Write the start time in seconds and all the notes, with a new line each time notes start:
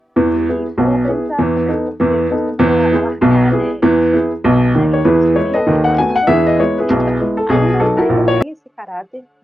0.16 E2 E3
0.49 B3 E4 G#4
0.78 B1 B2
1.08 B3 E4 G#4
1.38 E2 E3
1.69 B3 D#4 A4
2.00 E2 E3
2.31 B3 D#4 A4
2.59 E2 E3
2.92 B3 E4 G#4
3.21 B1 B2
3.52 B3 E4 G#4
3.82 E2 E3
4.13 B3 E4 G#4
4.44 B1 B2
4.75 D#2 D#3
4.93 C#5
5.05 E2 E3 E4 G#4 B4
5.36 G#3 B3 E4 C#5
5.54 A4 B4 D#5
5.67 D#2 D#3
5.84 F#5
5.98 A3 B3 F#4 G#5
6.16 F#5
6.27 E2 E3 G#4 B4 E5
6.47 D#5
6.60 G#3 B3 E4 C#5
6.78 E4 G#4 B4
6.90 B1 B2
7.21 G#3 B3 E4
7.37 A4
7.49 B1 B2 G#4
7.80 F#3 B3 D#4 A4
7.97 E4 F#4 A#4
8.09 A#1 A#2
8.28 C#5